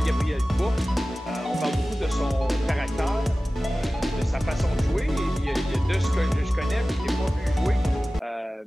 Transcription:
Already playing: sub bass B1, supersaw synth F#3 B3 D4 A4 E5
0.01 synth bell C#6, closed hi-hat
0.05 closed hi-hat
0.08 synth bell C#6, closed hi-hat
0.20 sub bass B1, supersaw synth F#3 B3 D4 A4 D5, kick, closed hi-hat
0.40 synth bell C#6, closed hi-hat
0.50 sub bass B1, supersaw synth F#3 B3 D4 A4 E5, synth bell C#6, kick
0.59 closed hi-hat
0.78 sub bass B1, supersaw synth F#3 B3 D4 A4 E5, kick, snare, closed hi-hat
0.81 closed hi-hat
0.84 synth bell B5, closed hi-hat
0.97 synth bell A5, snare, closed hi-hat
1.16 closed hi-hat
1.26 supersaw synth F#3 B3 D4 A4 E5
1.35 closed hi-hat
1.45 synth bell F#5
1.54 supersaw synth F#3 B3 D4 A4 C#5, closed hi-hat, open hi-hat, high tom
1.60 snare, closed hi-hat
1.73 sub bass A1, supersaw synth E3 A3 C#4 G#4 C#5, kick, closed hi-hat, crash
1.84 synth arpeggio sound G#4
1.92 closed hi-hat
2.03 sub bass A1, supersaw synth E3 A3 C#4 G#4 E5, synth arpeggio sound A4
2.11 synth bell C#6, closed hi-hat
2.22 synth arpeggio sound C#5
2.31 sub bass A1, supersaw synth E3 A3 C#4 G#4 E5, kick, closed hi-hat
2.41 synth arpeggio sound G#4, synth bell A5
2.50 snare, closed hi-hat
2.60 synth arpeggio sound A4
2.69 sub bass A1, supersaw synth E3 A3 C#4 G#4 C#5, synth bell B5, kick, closed hi-hat
2.79 synth arpeggio sound C#5, synth bell B5
2.88 closed hi-hat
2.98 sub bass A1, supersaw synth E3 A3 C#4 G#4 E5, synth arpeggio sound G#4, closed hi-hat
3.07 synth bell B5, closed hi-hat
3.17 synth arpeggio sound A4
3.26 sub bass D1, supersaw synth F3 B3 D4 A4 D5, kick, closed hi-hat
3.36 synth arpeggio sound D5
3.45 closed hi-hat
3.56 sub bass D1, supersaw synth F3 B3 D4 A4 E5, synth arpeggio sound A4
3.64 synth bell F5, closed hi-hat
3.75 synth arpeggio sound B4
3.83 sub bass D1, supersaw synth F3 B3 D4 A4 E5, kick, snare, closed hi-hat
3.94 synth arpeggio sound D5, synth bell A5
4.03 snare, closed hi-hat
4.13 synth arpeggio sound A4
4.22 sub bass D1, supersaw synth F3 B3 D4 A4 D5, kick, closed hi-hat
4.32 synth arpeggio sound B4
4.41 kick, closed hi-hat
4.51 sub bass D1, supersaw synth F3 B3 D4 A4 E5, synth arpeggio sound D5, closed hi-hat
4.60 kick, closed hi-hat
4.70 synth arpeggio sound A4
4.79 sub bass F#1, supersaw synth F#3 C#4 E4 A4 C#5, kick, closed hi-hat
4.89 synth arpeggio sound A4
4.98 closed hi-hat
5.08 sub bass F#1, supersaw synth F#3 C#4 E4 A4 E5, synth arpeggio sound C#5
5.17 synth bell C#6, closed hi-hat
5.27 synth arpeggio sound F#4
5.36 sub bass F#1, supersaw synth F#3 C#4 E4 A4 E5, kick, closed hi-hat
5.47 synth arpeggio sound A4, synth bell A5
5.55 snare, closed hi-hat
5.66 synth arpeggio sound C#5
5.74 sub bass F#2, supersaw synth F#3 C#4 E4 A4 C#5, synth bell B5, kick, closed hi-hat
5.85 synth arpeggio sound F#4, synth bell B5
5.94 closed hi-hat
6.04 sub bass B1, supersaw synth F#3 B3 D4 A4 E5, synth arpeggio sound A4, synth bell C#6, closed hi-hat
6.13 synth bell C#6, closed hi-hat
6.23 synth arpeggio sound B4, synth bell C#6
6.32 sub bass B1, supersaw synth F#3 B3 D4 A4 D5, kick, closed hi-hat
6.42 synth arpeggio sound F#4
6.51 synth bell C#6, closed hi-hat
6.61 sub bass B1, supersaw synth F#3 B3 D4 A4 E5, synth arpeggio sound A4, synth bell C#6
6.70 closed hi-hat
6.80 synth arpeggio sound B4
6.89 sub bass B1, supersaw synth F#3 B3 D4 A4 E5, kick, snare, closed hi-hat
7.00 synth arpeggio sound F#4, synth bell B5
7.08 synth bell A5, snare, closed hi-hat
7.19 synth arpeggio sound A4
7.27 sub bass B1, supersaw synth F#3 B3 D4 A4 D5, synth arpeggio sound D5, kick, closed hi-hat
7.38 synth arpeggio sound B4
7.47 synth arpeggio sound D5, kick, closed hi-hat
7.57 sub bass B1, supersaw synth F#3 B3 D4 A4 E5, synth bell F#5, synth arpeggio sound A5, closed hi-hat
7.66 kick, closed hi-hat
7.76 synth arpeggio sound D5
7.85 sub bass A1, supersaw synth E3 A3 C#4 G#4 C#5, kick, closed hi-hat
7.95 synth arpeggio sound G#4
8.04 closed hi-hat
8.14 sub bass A1, supersaw synth E3 A3 C#4 G#4 E5, synth arpeggio sound A4

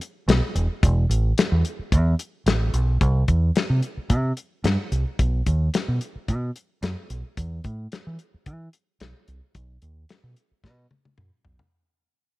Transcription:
0.01 closed hi-hat
0.28 fingered electric bass B1, snare, closed hi-hat
0.55 fingered electric bass E1, closed hi-hat
0.83 fingered electric bass E1, kick, closed hi-hat
1.09 fingered electric bass A1, closed hi-hat
1.38 snare, closed hi-hat
1.52 fingered electric bass E2
1.65 closed hi-hat
1.79 muted fingered electric bass stroke
1.92 fingered electric bass E2, kick, closed hi-hat
2.19 closed hi-hat
2.46 fingered electric bass A1, snare, closed hi-hat
2.73 fingered electric bass B1, closed hi-hat
3.01 fingered electric bass C2, kick, closed hi-hat
3.28 fingered electric bass E2, kick, closed hi-hat
3.56 snare, closed hi-hat
3.70 fingered electric bass C3
3.83 closed hi-hat
3.97 muted fingered electric bass stroke
4.10 fingered electric bass C3, kick, closed hi-hat
4.37 closed hi-hat
4.64 fingered electric bass G2, snare, closed hi-hat
4.92 fingered electric bass C2, closed hi-hat
5.19 fingered electric bass B1, kick, closed hi-hat
5.46 fingered electric bass D#2, kick, closed hi-hat
5.74 snare, closed hi-hat
5.88 fingered electric bass B2
6.01 closed hi-hat
6.15 muted fingered electric bass stroke
6.28 fingered electric bass B2, kick, closed hi-hat
6.56 closed hi-hat
6.83 fingered electric bass F#2, snare, closed hi-hat
7.10 fingered electric bass B1, closed hi-hat
7.37 fingered electric bass E2, kick, closed hi-hat
7.64 fingered electric bass A2, kick, closed hi-hat
7.92 snare, closed hi-hat
8.07 fingered electric bass E3
8.19 closed hi-hat
8.34 muted fingered electric bass stroke
8.46 fingered electric bass E3, kick, closed hi-hat
8.73 closed hi-hat
9.00 fingered electric bass B1, snare, closed hi-hat
9.28 fingered electric bass C2, closed hi-hat
9.55 fingered electric bass B1, kick, closed hi-hat
9.82 fingered electric bass D#2, closed hi-hat
10.09 snare, closed hi-hat
10.23 fingered electric bass B2
10.36 closed hi-hat
10.51 muted fingered electric bass stroke
10.64 fingered electric bass B2, kick, snare
10.91 high tom
11.05 high tom
11.18 fingered electric bass F#2, mid tom
11.45 fingered electric bass B1, floor tom
11.59 floor tom

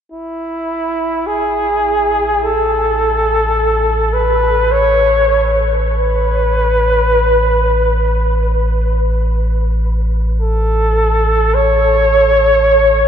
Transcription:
0.11 sub bass A1, flugelhorn E4
1.27 flugelhorn G#4
2.44 flugelhorn A4
4.13 flugelhorn B4
4.72 flugelhorn C#5
5.85 flugelhorn B4
10.41 flugelhorn A4
11.55 flugelhorn C#5

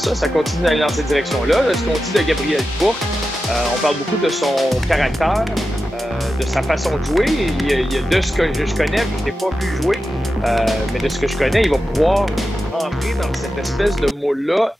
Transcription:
Already playing: supersaw synth F2 F3 C4 G5, synth pluck C4 C5, riser
0.03 kick, snare, closed hi-hat
0.25 synth pluck C4 C5, closed hi-hat
0.46 kick, snare, closed hi-hat
0.67 synth pluck A#3 A#4, closed hi-hat
0.89 kick, snare, closed hi-hat
1.10 closed hi-hat
1.31 synth pluck G#3 G#4, kick, snare, closed hi-hat
1.52 snare, closed hi-hat
1.74 synth pluck A#3 A#4, kick, snare, closed hi-hat
1.95 snare, closed hi-hat
2.16 synth pluck G3 G4, kick, snare, closed hi-hat
2.38 snare, closed hi-hat
2.59 kick, snare, closed hi-hat
2.80 snare, closed hi-hat
3.01 synth pluck G#3 G#4, kick, snare, closed hi-hat
3.13 snare
3.23 snare, closed hi-hat
3.34 snare
3.44 kick, snare, closed hi-hat
3.55 snare
3.65 synth pluck G3 G4, snare, closed hi-hat
3.77 snare
4.08 synth pluck F3 F4
4.29 snare
4.43 snare
4.57 snare
4.72 wobble bass F1, supersaw synth F3 F4 G4, kick, closed hi-hat, crash, sub drop
4.83 finger snap
4.93 closed hi-hat
5.14 detuned saw bass G#1, closed hi-hat
5.26 wobble bass G#1
5.36 closed hi-hat
5.47 finger snap
5.57 snare, closed hi-hat
5.78 closed hi-hat
5.99 closed hi-hat
6.11 detuned saw bass C2
6.21 open hi-hat
6.42 closed hi-hat
6.53 finger snap
6.63 closed hi-hat
6.84 closed hi-hat
6.96 detuned saw bass F1
7.06 open hi-hat
7.17 finger snap
7.27 snare, closed hi-hat
7.48 finger snap, closed hi-hat
7.60 wobble bass F1, finger snap
7.69 closed hi-hat
7.81 detuned saw bass F1
7.91 open hi-hat
8.12 wobble bass F1, kick, closed hi-hat
8.23 finger snap
8.33 closed hi-hat
8.55 detuned saw bass G#1, closed hi-hat
8.66 wobble bass G#1
8.76 closed hi-hat
8.87 finger snap
8.97 snare, closed hi-hat
9.18 closed hi-hat
9.40 closed hi-hat
9.51 detuned saw bass C2
9.61 open hi-hat
9.82 closed hi-hat
9.94 finger snap
10.04 closed hi-hat
10.25 closed hi-hat
10.36 wobble bass G#1
10.46 open hi-hat
10.58 finger snap
10.67 snare, closed hi-hat
10.79 detuned saw bass G1
10.89 finger snap, closed hi-hat
11.00 wobble bass D#1, finger snap
11.10 detuned saw bass F1, closed hi-hat
11.31 open hi-hat
11.43 detuned saw bass G1
11.52 wobble bass F1, supersaw synth A#4, kick, closed hi-hat
11.64 finger snap
11.74 closed hi-hat
11.95 detuned saw bass G#1, closed hi-hat
12.06 wobble bass G#1
12.16 closed hi-hat
12.28 finger snap
12.38 snare, closed hi-hat
12.59 closed hi-hat
12.80 closed hi-hat
12.92 detuned saw bass C2
13.01 open hi-hat
13.23 closed hi-hat
13.34 finger snap
13.44 closed hi-hat
13.65 closed hi-hat
13.77 detuned saw bass F1
13.87 open hi-hat
13.98 finger snap

